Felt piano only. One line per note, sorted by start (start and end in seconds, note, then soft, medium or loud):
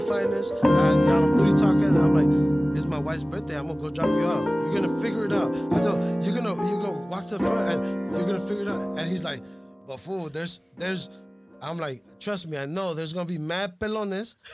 0.00 0.67 G#3 medium
0.00 0.67 B3 medium
0.00 0.66 D4 medium
0.00 0.67 F4 medium
0.00 0.67 G#4 medium
0.00 0.66 A4 medium
0.00 0.08 A#4 medium
0.00 0.24 B4 medium
0.08 0.22 A#4 medium
0.24 0.49 B4 medium
0.50 0.90 D5 soft
0.62 1.05 D#2 medium
0.62 1.06 D3 medium
0.62 1.07 G3 medium
0.62 1.07 C4 medium
0.68 1.08 F4 medium
0.68 1.08 A#4 medium
1.33 1.74 D#2 medium
1.33 1.75 D3 medium
1.33 1.76 G3 medium
1.33 1.76 C4 medium
1.37 1.77 F4 medium
1.37 1.78 G4 medium
1.89 3.05 D#2 medium
1.89 3.06 D3 medium
1.89 3.07 G3 medium
1.89 3.07 C4 medium
1.94 3.08 F4 medium
1.94 3.09 A#4 medium
4.02 4.44 E3 medium
4.02 4.44 A3 medium
4.02 4.45 D4 medium
4.06 4.46 G4 medium
4.06 4.47 C5 medium
4.71 5.13 E3 medium
4.71 5.14 C4 medium
4.71 5.14 D4 medium
4.76 5.16 B3 medium
4.76 5.15 G4 medium
5.29 5.72 E3 medium
5.29 5.72 C4 medium
5.29 5.73 D4 medium
5.33 5.74 G4 medium
5.33 5.75 C5 medium
5.71 7.09 F3 loud
5.71 7.10 A#3 medium
5.71 7.11 D#4 medium
5.76 7.11 G#4 medium
5.76 7.12 C#5 loud
7.39 7.82 G3 loud
7.39 7.83 C4 loud
7.39 7.84 F4 loud
7.44 7.84 A#4 loud
7.44 7.85 D5 loud
8.09 8.50 G3 medium
8.09 8.51 C4 medium
8.09 8.52 F4 medium
8.13 8.53 A#4 medium
8.13 8.54 D5 medium
8.68 9.83 G3 medium
8.68 9.83 C4 medium
8.68 9.84 F4 medium
8.72 9.85 A#4 medium
8.72 9.85 D#5 medium
10.77 11.20 G3 loud
10.77 11.20 C4 medium
10.77 11.21 F4 medium
10.81 11.22 A#4 loud
10.81 11.23 D#5 loud
11.47 11.89 G3 medium
11.47 11.89 C4 medium
11.47 11.90 F4 medium
11.52 11.91 A#4 medium
11.52 11.92 D5 medium
12.04 13.20 G3 medium
12.04 13.21 C4 medium
12.04 13.21 F4 medium
12.09 13.22 A#4 medium
12.09 13.23 D5 medium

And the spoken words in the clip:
finest. I got him three tacos, and I'm like. It's my wife's birthday. I'm gonna go drop you off. You're gonna figure it out. I tell you're gonna you're gonna walk to the front and you're gonna figure it out. And he's like, but fool, there's there's I'm like, trust me, I know there's gonna be mad pelones,